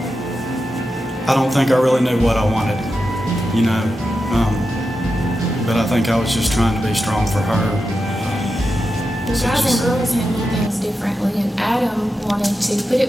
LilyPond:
<<
  \new Staff \with { instrumentName = "Flute" } { \time 6/8 \key f \lydian \tempo 4. = 56 a''2~ a''8 r8 | g''4 b''4 r8 b''8 | a''2~ a''8 r8 | g''4. f''8 g''4 |
a''2 r8 a''8 | }
  \new Staff \with { instrumentName = "Transistor combo organ" } { \time 6/8 \key f \lydian <a f' c''>2. | <g d' b'>2. | <a f' c''>2. | <g d' b'>2. |
<a f' c''>2. | }
  \new Staff \with { instrumentName = "Overdriven electric guitar" } { \clef bass \time 6/8 \key f \lydian f,8 c8 f8 c'8 f8 a8 | g,8 d8 g8 d'8 g8 b8 | f,8 c8 f8 c'8 f8 a8 | g,8 d8 g8 d'8 g8 b8 |
f,8 c8 f8 c'8 f8 a8 | }
  \new Staff \with { instrumentName = "Fingered electric bass" } { \clef bass \time 6/8 \key f \lydian r2. | g,,8 f,,8 g,,8 g,,8 g,8 d,8 | f,,8 f,,8 f,,8 f,,8 f,,8 c,8 | g,,8 f,,8 g,,8 g,,8 g,8 e,,8 |
f,,8 f,,8 f,,8 f,,8 f,,8 c,8 | }
  \new DrumStaff \with { instrumentName = "Drums" } \drummode { \time 6/8 r4. r4. | <hh bd>8 hh8 <hh bd>8 <hh sn>8 hh8 hh8 | <hh bd>8 hh8 <hh bd>8 <hh sn>8 hh8 hh8 | <hh bd>8 hh8 <hh bd>8 <hh sn>8 hh8 hh8 |
<hh bd>8 hh8 <hh bd>8 sn16 sn8 sn16 sn16 sn16 | }
>>